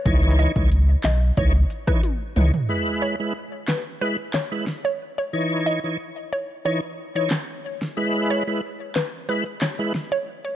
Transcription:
<<
  \new Staff \with { instrumentName = "Synth pluck" } { \time 4/4 \key e \major \tempo 4 = 91 r8 dis''16 r8. dis''16 r16 cis''16 r8 b'16 r4 | r8 cis''16 r8. b'16 r16 b'16 r16 cis''16 r8 cis''16 r16 cis''16 | r8 dis''16 r8. cis''16 r16 cis''16 r8 cis''16 r4 | r8 cis''16 r8. b'16 r16 b'16 r16 cis''16 r8 cis''16 r16 cis''16 | }
  \new Staff \with { instrumentName = "Tonewheel organ" } { \time 4/4 \key e \major <e dis' cis''>8. <e dis' cis''>16 r4 <e dis' cis''>16 r8 <e dis' cis''>16 r8 <e dis' cis''>16 r16 | <gis e' b'>8. <gis e' b'>16 r4 <gis e' b'>16 r8 <gis e' b'>16 r4 | <e dis' cis''>8. <e dis' cis''>16 r4 <e dis' cis''>16 r8 <e dis' cis''>16 r4 | <gis e' b'>8. <gis e' b'>16 r4 <gis e' b'>16 r8 <gis e' b'>16 r4 | }
  \new Staff \with { instrumentName = "Sub bass" } { \clef bass \time 4/4 \key e \major cis,8. cis,8. b,,8 cis,8 r4 cis,16 r16 | r1 | r1 | r1 | }
  \new DrumStaff \with { instrumentName = "Drums" } \drummode { \time 4/4 <hh bd>8 hh16 bd16 hh8 <hc hh sn>8 <hh bd>8 hh16 <bd ss>16 <hh tommh>8 <hh toml>16 tomfh16 | r4 r8 <hc sn>8 r8 <hc sn>8 sn4 | r4 r4 r4 <hc sn>8. sn16 | r4 r8 <hc sn>8 r8 <hc sn>8 sn4 | }
>>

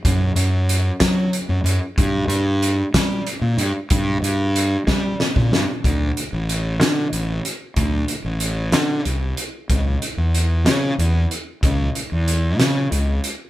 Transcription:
<<
  \new Staff \with { instrumentName = "Fingered electric bass" } { \clef bass \time 6/8 \key d \major \tempo 4. = 62 fis,8 fis,4 fis8 r16 fis,16 fis,16 r16 | g,8 g,4 g8 r16 bes,16 g,16 r16 | g,8 g,4 g8 r16 bes,16 g,16 r16 | d,8 r16 a,,8. d8 a,,8 r8 |
d,8 r16 a,,8. d8 c,8 r8 | cis,8 r16 e,8. cis8 e,8 r8 | cis,8 r16 e,8. cis8 cis,8 r8 | }
  \new DrumStaff \with { instrumentName = "Drums" } \drummode { \time 6/8 <hh bd>8 hh8 hh8 <hh bd sn>8 hh8 hh8 | <hh bd>8 hh8 hh8 <hh bd sn>8 hh8 hh8 | <hh bd>8 hh8 hh8 <bd sn>8 sn16 bd16 sn8 | <hh bd>8 hh8 hh8 <hh sn>8 hh8 hh8 |
<hh bd>8 hh8 hh8 <hh sn>8 hh8 hh8 | <hh bd>8 hh8 hh8 <hh sn>8 hh8 hh8 | <hh bd>8 hh8 hh8 <hh sn>8 hh8 hh8 | }
>>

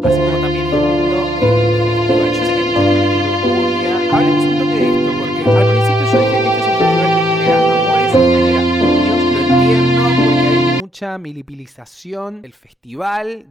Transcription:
<<
  \new Staff \with { instrumentName = "Felt piano" } { \time 4/4 \key d \dorian \tempo 4 = 89 << { c''4 d''4 b'4 c''4 | d''2 g''4. r8 | b'4 c''4 a'4 b'4 | c''2 f''4. r8 | } \\ { d,4 <d' f' a'>4 a,4 <d' f' a'>4 | g,4 <b f' g'>4 d4 <b f' g'>4 | a,4 <a e' g'>4 e4 <a e' g'>4 | f,4 <a d' f'>4 c4 <a d' f'>4 | } >> }
  \new Staff \with { instrumentName = "Violin section" } { \time 4/4 \key d \dorian f'1~ | f'1 | g'1 | f'1 | }
>>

